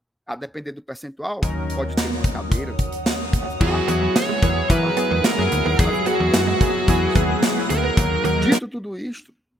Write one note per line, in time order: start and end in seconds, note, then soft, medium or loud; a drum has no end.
1.42 3.57 D#2 medium
1.42 3.56 F#3 medium
1.42 3.57 C#4 medium
1.42 3.57 D#4 medium
1.42 3.58 A#4 medium
1.42 3.59 C#5 medium
1.42 3.58 F#5 medium
1.42 3.59 D#6 medium
1.42 kick loud
1.42 closed hi-hat medium
1.70 closed hi-hat medium
1.97 snare loud
1.97 closed hi-hat medium
2.24 kick medium
2.24 closed hi-hat medium
2.52 kick medium
2.52 closed hi-hat medium
2.79 kick medium
2.79 closed hi-hat medium
2.92 closed hi-hat soft
3.06 snare loud
3.06 closed hi-hat medium
3.33 kick medium
3.33 closed hi-hat medium
3.60 3.81 E2 loud
3.60 3.82 F#3 medium
3.60 3.82 B3 medium
3.60 3.83 E4 medium
3.60 4.17 F#4 medium
3.60 7.93 G#4 medium
3.60 3.83 G#4 medium
3.60 7.93 F#5 medium
3.60 5.77 E6 medium
3.60 kick loud
3.60 crash medium
3.75 muted clean electric guitar stroke soft
3.88 4.09 E2 loud
3.88 4.31 F#3 medium
3.88 4.00 B3 medium
3.88 4.31 B3 medium
3.88 4.32 E4 medium
3.88 4.32 G#4 medium
3.88 closed hi-hat medium
4.02 4.13 F#3 medium
4.16 4.67 C#5 loud
4.16 muted clean electric guitar stroke soft
4.16 snare loud
4.16 closed hi-hat medium
4.29 4.41 G#3 medium
4.42 4.63 E2 medium
4.42 4.64 F#3 medium
4.42 4.55 A#3 medium
4.42 4.64 B3 medium
4.42 4.64 E4 medium
4.42 4.65 G#4 medium
4.42 kick loud
4.42 closed hi-hat medium
4.69 4.90 E3 loud
4.69 4.91 F#3 medium
4.69 4.92 B3 medium
4.69 4.92 E4 medium
4.69 4.92 A#4 medium
4.69 5.25 B4 medium
4.69 muted clean electric guitar stroke soft
4.69 kick medium
4.69 closed hi-hat medium
4.97 5.30 F#3 medium
4.97 5.09 B3 medium
4.97 5.30 B3 medium
4.97 5.30 E4 medium
4.97 5.30 G#4 medium
4.97 closed hi-hat medium
5.11 5.21 E2 medium
5.11 5.22 A#3 medium
5.24 5.36 G#3 medium
5.24 5.76 A#4 medium
5.24 snare loud
5.24 closed hi-hat medium
5.38 5.49 F#2 medium
5.38 5.70 F#3 medium
5.38 5.71 B3 medium
5.38 5.71 E4 medium
5.38 5.71 G#4 medium
5.52 5.62 D2 medium
5.52 muted clean electric guitar stroke soft
5.52 closed hi-hat medium
5.65 5.76 D#2 medium
5.65 5.77 B3 medium
5.79 5.89 E2 loud
5.79 6.01 F#3 medium
5.79 6.01 B3 medium
5.79 6.01 E4 medium
5.79 6.07 G#4 medium
5.79 6.01 G#4 medium
5.79 7.95 F#6 medium
5.79 kick loud
5.79 closed hi-hat loud
5.93 muted clean electric guitar stroke soft
6.06 6.50 F#3 medium
6.06 6.18 B3 medium
6.06 6.50 B3 medium
6.06 6.50 E4 medium
6.06 7.12 F#4 medium
6.06 6.50 G#4 medium
6.06 closed hi-hat medium
6.20 6.30 E2 medium
6.20 6.32 F#3 medium
6.34 6.54 F#2 medium
6.34 muted clean electric guitar stroke soft
6.34 snare loud
6.34 closed hi-hat medium
6.47 6.59 G#3 medium
6.61 6.83 F#3 medium
6.61 6.73 A#3 medium
6.61 6.83 B3 medium
6.61 6.83 E4 medium
6.61 6.83 G#4 medium
6.61 kick loud
6.61 closed hi-hat medium
6.88 7.09 E2 loud
6.88 7.10 F#3 medium
6.88 7.10 B3 medium
6.88 7.10 E4 medium
6.88 7.10 G#4 loud
6.88 muted clean electric guitar stroke soft
6.88 kick medium
6.88 closed hi-hat medium
7.15 7.36 D#2 medium
7.15 7.48 F#3 medium
7.15 7.48 B3 medium
7.15 7.27 B3 medium
7.15 7.48 E4 medium
7.15 7.49 G#4 medium
7.15 kick medium
7.15 closed hi-hat medium
7.29 7.41 A#3 medium
7.43 7.54 G#3 medium
7.43 snare loud
7.43 closed hi-hat medium
7.56 7.89 F#3 medium
7.56 7.89 B3 medium
7.56 7.89 E4 medium
7.56 7.90 G#4 medium
7.70 7.91 D2 medium
7.70 8.24 A#4 medium
7.70 muted clean electric guitar stroke soft
7.70 closed hi-hat medium
7.84 7.95 B3 medium
7.97 8.18 D#2 loud
7.97 8.19 F#3 medium
7.97 8.19 A#3 medium
7.97 8.19 D#4 medium
7.97 8.60 A#4 medium
7.97 8.20 A#4 medium
7.97 8.60 F#5 medium
7.97 8.60 D#6 medium
7.97 kick loud
7.97 closed hi-hat loud
8.11 muted clean electric guitar stroke soft
8.25 8.45 D#2 medium
8.25 8.60 F#3 medium
8.25 8.36 A#3 medium
8.25 8.60 A#3 medium
8.25 8.60 D#4 medium
8.25 8.60 A#4 medium
8.25 closed hi-hat medium
8.38 8.50 F#3 medium
8.52 muted clean electric guitar stroke soft
8.52 snare loud
8.52 closed hi-hat medium